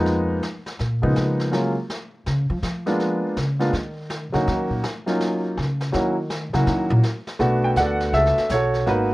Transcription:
0.00 0.39 F2 medium
0.00 0.40 F3 medium
0.00 0.40 G#3 medium
0.00 0.41 A#3 medium
0.00 0.41 B3 medium
0.00 0.41 D#4 medium
0.06 brush sweep soft
0.06 snare soft
0.43 snare medium
0.66 snare soft
0.79 1.03 A#2 medium
0.79 brush sweep soft
0.79 snare soft
1.02 1.16 C#3 loud
1.02 1.50 F3 medium
1.02 1.50 G#3 medium
1.02 1.50 A#3 medium
1.02 1.50 B3 medium
1.02 1.50 D#4 medium
1.16 snare medium
1.40 snare soft
1.51 1.74 F#3 medium
1.51 1.74 G#3 medium
1.51 1.74 A#3 medium
1.51 1.74 C#4 medium
1.51 1.74 F4 medium
1.51 brush sweep soft
1.51 snare medium
1.90 snare medium
2.26 2.49 C#3 medium
2.26 brush sweep medium
2.26 snare medium
2.50 2.62 F3 loud
2.63 3.19 F3 medium
2.63 snare medium
2.86 3.34 G#3 medium
2.86 3.34 A#3 medium
2.86 3.34 B3 medium
2.86 3.34 D4 medium
2.86 3.34 F4 medium
2.86 snare soft
2.99 brush sweep medium
2.99 snare medium
3.37 3.71 C#3 medium
3.37 snare medium
3.60 3.72 G#3 medium
3.60 3.72 A#3 medium
3.60 3.72 B3 medium
3.60 3.72 D4 medium
3.60 3.72 F4 medium
3.60 snare soft
3.73 4.30 D#3 medium
3.73 brush sweep soft
3.73 snare medium
4.10 snare medium
4.32 4.46 D3 loud
4.32 4.80 F#3 medium
4.32 4.80 A#3 medium
4.32 4.81 C#4 medium
4.32 4.81 D#4 medium
4.32 4.81 F#4 medium
4.32 snare soft
4.47 4.69 D#3 loud
4.47 brush sweep medium
4.47 snare medium
4.70 4.83 A#2 medium
4.84 snare medium
5.06 5.54 F#3 medium
5.06 5.54 A#3 medium
5.06 5.54 C#4 medium
5.06 5.54 D#4 medium
5.06 5.55 F4 medium
5.06 snare soft
5.20 brush sweep soft
5.20 snare medium
5.57 5.91 C#3 medium
5.57 snare medium
5.80 snare medium
5.92 6.50 D#3 loud
5.92 6.14 F#3 medium
5.92 6.14 A#3 medium
5.92 6.14 C#4 medium
5.92 6.15 E4 medium
5.92 6.15 F#4 medium
5.92 brush sweep soft
5.92 snare soft
6.30 snare medium
6.53 6.66 C#3 medium
6.53 7.01 F#3 medium
6.53 7.01 A#3 medium
6.53 7.01 C#4 medium
6.53 7.01 E4 medium
6.53 7.01 F#4 medium
6.53 snare soft
6.66 6.90 D#3 loud
6.66 brush sweep medium
6.66 snare medium
6.90 6.98 A#2 loud
7.03 snare medium
7.27 snare soft
7.39 7.76 B1 medium
7.39 8.42 A3 medium
7.39 8.43 B3 medium
7.39 8.43 D4 medium
7.39 8.43 F#4 medium
7.39 brush sweep soft
7.39 kick soft
7.39 snare soft
7.64 7.69 G5 medium
7.76 8.12 D2 medium
7.76 8.15 A4 medium
7.76 8.48 D5 medium
7.76 8.15 F#5 loud
7.76 kick soft
7.76 snare medium
7.76 hi-hat pedal medium
8.01 snare medium
8.13 8.36 C#2 medium
8.13 8.52 A4 medium
8.13 8.52 E5 loud
8.13 brush sweep medium
8.13 kick soft
8.13 snare soft
8.26 snare soft
8.38 snare medium
8.49 8.86 B1 medium
8.49 8.89 C#5 medium
8.49 kick soft
8.49 snare medium
8.49 hi-hat pedal medium
8.54 8.86 F#4 medium
8.54 8.86 A4 medium
8.74 snare soft
8.86 9.13 G#1 medium
8.86 9.08 A#3 medium
8.86 9.08 B3 medium
8.86 9.09 D#4 medium
8.86 8.89 F#4 medium
8.86 9.13 B4 medium
8.86 brush sweep soft
8.86 kick soft
8.86 snare soft
8.90 9.13 F#4 medium

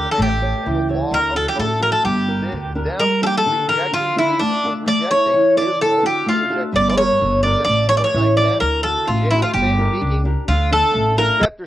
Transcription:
0.00 0.17 D3 medium
0.00 0.13 D4 soft
0.00 0.14 G4 soft
0.00 0.14 A#4 medium
0.11 0.20 A4 medium
0.18 0.52 A1 medium
0.18 0.64 A3 medium
0.22 0.87 G4 medium
0.41 0.79 G4 soft
0.41 0.79 A4 soft
0.41 0.80 C#5 soft
0.66 0.99 C#2 medium
0.66 1.11 E3 medium
0.89 1.08 G4 soft
0.89 1.08 A4 soft
0.89 1.09 C#5 medium
1.11 1.45 D2 medium
1.11 1.57 D3 medium
1.11 1.36 A#4 loud
1.34 1.72 D4 soft
1.34 1.72 F#4 soft
1.34 1.73 A4 soft
1.34 1.48 A4 medium
1.48 1.59 G4 medium
1.58 1.92 A1 medium
1.58 2.03 A3 medium
1.58 1.82 A4 medium
1.80 2.00 D4 soft
1.80 2.00 F#4 soft
1.80 2.01 A4 medium
1.80 1.91 A#4 medium
1.92 2.04 A4 medium
2.04 2.38 G1 medium
2.04 2.50 G3 medium
2.04 2.72 G4 medium
2.28 2.66 D4 soft
2.28 2.66 G4 soft
2.28 2.66 A#4 soft
2.52 2.85 D2 medium
2.52 2.98 D3 medium
2.75 2.94 D4 soft
2.75 2.94 G4 soft
2.75 2.95 A#4 soft
2.99 3.45 G3 medium
2.99 3.23 A#4 medium
3.22 3.61 A#3 soft
3.22 3.60 D4 soft
3.22 3.60 G4 soft
3.22 3.26 A4 medium
3.27 3.35 G4 medium
3.38 3.68 A4 medium
3.46 3.91 D3 medium
3.68 3.87 D4 soft
3.68 3.88 G4 soft
3.68 3.91 A#4 medium
3.68 3.88 A#4 medium
3.92 4.38 D3 medium
3.92 4.15 F4 medium
4.16 4.54 D4 soft
4.16 4.39 E4 medium
4.16 4.54 F4 soft
4.16 4.54 A4 soft
4.39 4.85 A3 medium
4.39 4.72 D4 medium
4.64 4.83 D4 soft
4.64 4.82 F4 soft
4.64 4.83 A4 medium
4.86 5.32 A3 medium
4.86 5.10 D5 medium
5.11 5.48 E4 soft
5.11 5.49 A4 soft
5.11 5.57 C#5 loud
5.11 5.49 C#5 medium
5.33 5.79 E3 medium
5.56 5.75 E4 medium
5.56 5.75 A4 soft
5.56 5.76 C#5 medium
5.56 5.79 D5 medium
5.81 6.26 D3 medium
5.81 6.03 A4 medium
6.03 6.40 D4 soft
6.03 6.41 F#4 soft
6.03 6.26 G4 medium
6.03 6.41 A4 soft
6.26 6.72 A3 medium
6.26 6.60 F4 medium
6.49 6.69 D4 soft
6.49 6.69 F#4 soft
6.49 6.69 A4 medium
6.72 7.07 G1 medium
6.72 7.18 G3 medium
6.72 6.88 D5 medium
6.90 6.97 D5 medium
6.96 7.34 D4 soft
6.96 7.34 G4 soft
6.96 7.34 A#4 soft
6.96 7.41 C#5 loud
7.21 7.54 G1 medium
7.21 7.66 D3 medium
7.43 7.62 D4 soft
7.43 7.63 G4 soft
7.43 7.63 A#4 medium
7.43 7.63 D5 medium
7.65 8.00 A1 medium
7.65 8.13 A3 medium
7.65 7.88 D5 medium
7.89 8.28 G4 soft
7.89 8.28 A4 soft
7.89 7.96 C#5 loud
7.89 8.28 C#5 soft
7.97 8.04 D5 medium
8.04 8.35 C#5 medium
8.14 8.47 A1 loud
8.14 8.59 E3 medium
8.37 8.57 G4 soft
8.37 8.57 A4 soft
8.37 8.57 C#5 medium
8.37 8.60 D5 medium
8.60 8.94 D2 medium
8.60 9.06 D3 medium
8.60 8.83 A#4 medium
8.83 9.22 D4 soft
8.83 9.22 F#4 soft
8.83 9.08 A4 medium
8.83 9.22 A4 soft
9.07 9.40 A1 medium
9.07 9.53 A3 medium
9.07 9.29 F4 medium
9.30 9.50 D4 soft
9.30 9.42 E4 medium
9.30 9.51 F#4 soft
9.30 9.51 A4 medium
9.42 9.53 F4 medium
9.53 9.87 G1 loud
9.53 10.00 G3 medium
9.53 10.20 G4 medium
9.78 10.00 D4 soft
9.78 10.15 G4 soft
9.78 10.15 A#4 medium
10.01 10.34 C#2 medium
10.01 10.24 D4 medium
10.25 10.43 D4 soft
10.25 10.44 G4 soft
10.25 10.43 A#4 medium
10.48 10.80 D2 loud
10.48 10.93 D3 medium
10.48 10.69 F4 medium
10.71 11.08 D4 medium
10.71 11.09 F4 soft
10.71 11.09 A4 medium
10.71 11.15 A4 medium
10.94 11.27 A1 medium
10.94 11.39 A3 medium
11.17 11.36 D4 soft
11.17 11.36 F4 soft
11.17 11.36 A4 medium
11.17 11.42 A#4 medium
11.41 11.46 G1 loud
11.41 11.46 G3 medium

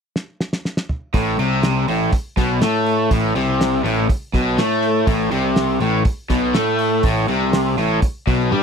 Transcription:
0.16 snare medium
0.41 snare medium
0.53 snare medium
0.65 snare medium
0.77 snare medium
0.89 mid tom medium
1.14 1.37 A1 medium
1.14 1.38 A2 medium
1.14 kick loud
1.14 open hi-hat medium
1.38 1.84 C2 medium
1.38 1.87 C3 medium
1.38 open hi-hat soft
1.63 snare loud
1.63 open hi-hat medium
1.88 2.11 A1 medium
1.88 2.12 A2 medium
1.88 open hi-hat medium
2.13 muted picked electric bass stroke soft
2.13 muted overdriven electric guitar stroke soft
2.13 kick loud
2.13 open hi-hat medium
2.37 2.60 B1 medium
2.37 2.61 B2 medium
2.37 kick medium
2.37 snare soft
2.37 open hi-hat soft
2.61 3.08 A2 medium
2.61 3.10 A3 medium
2.61 snare loud
2.61 open hi-hat medium
2.86 open hi-hat soft
3.11 3.34 A1 medium
3.11 3.35 A2 medium
3.11 kick loud
3.11 open hi-hat medium
3.35 3.81 C2 medium
3.35 3.84 C3 medium
3.35 open hi-hat soft
3.61 snare medium
3.61 open hi-hat medium
3.84 4.07 A1 medium
3.84 4.08 A2 medium
3.84 open hi-hat soft
4.09 muted picked electric bass stroke soft
4.09 muted overdriven electric guitar stroke soft
4.09 kick loud
4.09 open hi-hat medium
4.33 4.56 B1 medium
4.33 4.58 B2 medium
4.33 kick medium
4.33 snare soft
4.33 open hi-hat soft
4.58 5.04 A2 medium
4.58 5.07 A3 loud
4.58 snare medium
4.58 open hi-hat medium
4.83 open hi-hat soft
5.07 5.30 A1 medium
5.07 5.31 A2 medium
5.07 kick loud
5.07 open hi-hat medium
5.31 5.78 C2 medium
5.31 5.80 C3 medium
5.31 open hi-hat soft
5.56 snare medium
5.56 open hi-hat medium
5.80 6.04 A1 medium
5.80 6.04 A2 medium
5.80 open hi-hat soft
6.05 muted overdriven electric guitar stroke soft
6.05 muted picked electric bass stroke soft
6.05 kick loud
6.05 open hi-hat medium
6.30 6.53 B1 medium
6.30 6.54 B2 medium
6.30 kick medium
6.30 snare soft
6.30 open hi-hat medium
6.54 7.01 A2 medium
6.54 7.03 A3 loud
6.54 snare loud
6.54 open hi-hat medium
6.79 open hi-hat soft
7.03 7.27 A1 medium
7.03 7.28 A2 loud
7.03 kick loud
7.03 open hi-hat medium
7.28 7.74 C2 medium
7.28 7.77 C3 medium
7.28 open hi-hat soft
7.53 snare loud
7.53 open hi-hat medium
7.78 8.01 A1 medium
7.78 8.01 A2 medium
7.78 open hi-hat soft
8.02 muted overdriven electric guitar stroke soft
8.02 muted picked electric bass stroke soft
8.02 kick loud
8.02 open hi-hat medium
8.27 8.50 B1 medium
8.27 8.51 B2 medium
8.27 kick medium
8.27 open hi-hat soft
8.51 8.62 G2 medium
8.51 8.62 G3 medium
8.51 high tom medium

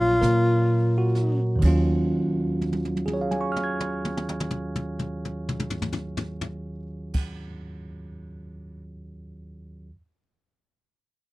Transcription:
0.00 0.18 A#1 medium
0.00 1.61 F#3 medium
0.00 1.62 A#3 soft
0.00 1.62 C#4 medium
0.00 1.40 F4 medium
0.00 1.63 F4 medium
0.00 0.56 C#5 soft
0.21 1.58 A#2 medium
0.21 1.35 A#4 soft
0.21 brush sweep soft
0.21 snare soft
0.21 hi-hat pedal medium
0.98 1.98 F#4 soft
1.15 snare soft
1.56 7.30 D#2 medium
1.56 7.32 D#3 soft
1.62 7.29 D#2 medium
1.62 7.33 F#3 soft
1.62 7.35 C#4 medium
1.62 kick loud
1.62 crash medium
1.67 7.36 F4 medium
2.61 high tom soft
2.72 high tom soft
2.85 high tom soft
2.97 high tom soft
3.06 7.29 G#4 soft
3.06 high tom soft
3.14 7.33 C#5 soft
3.21 7.37 F5 soft
3.31 7.42 G#5 soft
3.31 high tom soft
3.41 7.46 C#6 soft
3.52 7.52 F6 soft
3.56 mid tom soft
3.64 7.58 G#6 soft
3.80 mid tom soft
4.05 mid tom soft
4.17 mid tom soft
4.29 mid tom medium
4.40 mid tom medium
4.51 mid tom medium
4.76 mid tom medium
4.99 mid tom medium
5.25 mid tom medium
5.49 mid tom medium
5.60 mid tom medium
5.70 floor tom medium
5.82 floor tom medium
5.93 floor tom medium
6.17 floor tom medium
6.41 floor tom medium
7.14 kick medium
7.14 crash medium

